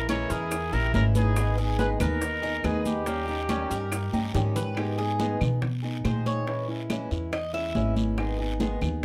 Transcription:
Already playing: A#1
0.09 E3 G#3 C#4 E4 A#4 C#5, high bongo, high conga, short guiro, claves, maracas
0.30 E2 G#3 C#4 E4 G#4 A#4, high bongo, high conga, short guiro, maracas
0.51 muted steel-string acoustic guitar stroke, high bongo, high conga, long guiro, claves, maracas
0.72 A#1 G#3 C#4 E4 G4 A#4, high bongo, high conga, maracas
0.94 G#1 E3 G#3 C#4 E4 A#4, high bongo, low bongo, high conga, short guiro, maracas
1.15 D#4 G#4 B4, high bongo, high conga, short guiro, maracas
1.36 D#3 G#3 B3 D#4 G#4, high bongo, high conga, long guiro, claves, maracas
1.58 B3 D#4 G#4, high conga, maracas
1.79 D#3 G#3 B3 D#4 G#4 B4, high bongo, high conga, short guiro, maracas
2.00 D#2 B3 D#4 G#4 A#4, high bongo, high conga, low conga, short guiro, claves, maracas
2.21 muted steel-string acoustic guitar stroke, high bongo, high conga, long guiro, maracas
2.42 B3 D#4 G#4, high bongo, high conga, maracas
2.64 D#2 D#3 G#3 B3 D#4 G#4 B4, high bongo, low bongo, high conga, short guiro, claves, maracas
2.85 D#4 G4, high bongo, high conga, short guiro, maracas
3.06 D#3 G3 A#3 C#4 G4, high bongo, high conga, long guiro, maracas
3.27 G3 C#4 G4, high conga, maracas
3.48 D#3 G3 C#4 G4, high bongo, high conga, short guiro, claves, maracas
3.70 G2 G3 C#4 G4 A#4, high bongo, high conga, short guiro, maracas
3.91 muted steel-string acoustic guitar stroke, high bongo, high conga, long guiro, claves, maracas
4.12 G2 G3 C#4 D#4 G4, high bongo, high conga, maracas
4.33 G#2 D#3 G3 C#4 G4, high bongo, low bongo, low conga, short guiro, maracas
4.56 B4, high bongo, low conga, short guiro, maracas
4.76 D#3 G#3 B3 D#4 G4 G#4, high bongo, high conga, long guiro, claves
4.97 B3 D#4 G#4, high conga
5.19 D#3 G#3 B3 D#4 G#4, high bongo, high conga, short guiro
5.40 B2 B3 D#4 G#4, high bongo, high conga, low conga, short guiro, claves
5.61 muted steel-string acoustic guitar stroke, high bongo, high conga, low conga, long guiro
5.82 B3 D#4 G#4, high bongo, high conga
6.04 A#2 D#3 G#3 D#4 G#4 C5, high bongo, low bongo, high conga, short guiro, claves
6.26 C#5, high bongo, high conga, short guiro
6.46 E3 G#3 C#4 E4, high bongo, high conga, long guiro
6.68 G#3 C#4 E4, high conga
6.90 E3 G#3 C#4 E4, high bongo, high conga, short guiro, claves
7.11 E2 G#3 C#4 E4, high bongo, high conga, short guiro
7.32 D#5, muted steel-string acoustic guitar stroke, high bongo, high conga, long guiro, claves
7.53 G#3 C#4 E4 E5, high bongo, high conga
7.74 G#1 E3 G#3 C#4 E4, high bongo, low bongo, high conga, short guiro
7.96 high bongo, high conga, short guiro
8.17 D#3 G#3 B3 D#4 G#4, high bongo, high conga, long guiro, claves
8.39 B3 D#4 G#4, high conga
8.60 D#3 G#3 B3 D#4 G#4, high bongo, high conga, short guiro
8.81 D#2 B3 D#4 G#4, high bongo, high conga, low conga, short guiro, claves

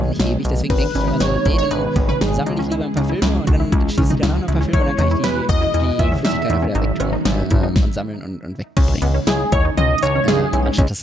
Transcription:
Already playing: B1 D#3 F#3 A3 B3 G#4
0.20 B1, snare, closed hi-hat
0.45 B1, closed hi-hat
0.70 G#1 B2 D#3 G#3 D#4 G#4 B4, kick, closed hi-hat, crash
0.95 G#1 C#4, closed hi-hat
1.08 D#4
1.20 G#1 D#4 C#5, snare, closed hi-hat
1.45 G#1 E4, kick, closed hi-hat
1.58 D#4 C#5
1.71 G#1 D#4 B4, closed hi-hat
1.96 G#1 B3, kick, closed hi-hat
2.08 C#4 B4, mid tom
2.21 G#1 D#4 G#4, snare, closed hi-hat
2.46 C#2 C#3 E3 D#4 E4, closed hi-hat
2.59 C#4
2.72 E4, closed hi-hat
2.97 C#2 D#4, closed hi-hat
3.09 E4
3.22 C#2 E4, snare, closed hi-hat
3.47 C#2 F#4, kick, closed hi-hat
3.60 E4
3.72 C#2 E4, kick, closed hi-hat
3.98 C#2 C#4, kick, closed hi-hat
4.10 D#4, mid tom
4.23 C#2 E4, snare, closed hi-hat
4.48 C#2 E4, closed hi-hat
4.61 C#4
4.73 E2 B2 E3 E4 C#5, kick, closed hi-hat
4.99 E2 D#4, closed hi-hat
5.11 E4
5.24 E2 E4 B4, snare, closed hi-hat
5.49 E2 F#4 D#5, kick, closed hi-hat
5.62 E4
5.74 E2 E4, closed hi-hat
5.99 E2 B3 E5, kick, closed hi-hat
6.12 C#4, mid tom
6.25 E2 D#4 E5, snare, closed hi-hat
6.50 E2 D#4, closed hi-hat
6.62 C#4
6.75 G#1 D#3 F#3 G#3 B3 D#4 F#4, closed hi-hat
7.00 G#1 C#4, closed hi-hat, cowbell
7.13 D#4
7.25 G#1 D#4, snare, closed hi-hat
7.50 G#1 E4, kick, closed hi-hat, mid tom
7.63 D#4
7.76 kick, snare
8.77 C#2 C#3 E3 G#3 C#4 D#4 E4, kick, closed hi-hat, crash
9.02 C#2 B3, closed hi-hat
9.14 C#4
9.27 C#2 E4 G#4, snare, closed hi-hat
9.52 D#2 E4 C#5, kick, closed hi-hat
9.65 D#4
9.77 C#2 C#4 D#5, closed hi-hat, mid tom
10.03 C#2 D#4 C#5, closed hi-hat
10.15 C#4
10.28 C#2 C#4 G#4, snare, closed hi-hat
10.53 B1 E4, closed hi-hat
10.66 C#4
10.78 C#2 C#4, kick, closed hi-hat

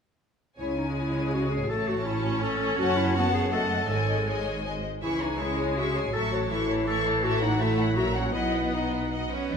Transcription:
0.59 C#2 C#3 G#3 E4 C#5 G#5
0.78 D#4
0.96 E4
1.33 F#4
1.51 G#4
1.69 A1 A2 A3 A4 A5
1.88 F#4
2.06 C#4 E4
2.43 A4
2.78 F#1 F#2 F#4 C#5 F#5 A5
2.97 E4
3.15 B3 F#4 C#5 F#5 A5
3.34 G#4
3.51 A3 A4 D#5 F#5 A5
3.89 G#1 G#2 G#3 A4 C#5 D#5 G#5
4.27 G#4 C#5 D#5 G#5
4.65 C5 D#5 G#5
5.02 C#2 C#3 E3 E4 G#4 E5 C#6
5.21 D#4 C#5 G#5
5.39 G#3 E4 G#4 E5 C#6
5.58 C#5 G#5
5.76 F#4 G#4 E5 C#6
5.95 G#4 C#5 G#5
6.13 A1 A2 F#3 A4 E5 C#6
6.32 F#4 C#5 A5
6.50 E3 E4 A4 E5 C#6
6.69 C#5 A5
6.88 A4 E5 C#6
7.06 C#5 A5
7.23 F#4 A4 E5 A5
7.42 D#4 C#5 F#5
7.59 A3 E4 A4 E5 A5
7.78 E4 C#5 F#5
7.96 A#1 A#2 F#3 F#4 A#4 E5 A#5
8.15 C#4 C#5 F#5
8.34 B1 B2 B3 E4 D#5 F#5
8.53 B4 D#5 F#5
8.73 D#4 D#5 F#5
8.92 B4 D#5 F#5
9.12 D#5 F#5
9.31 C#4 B4 D#5 F#5
9.50 E2 B3

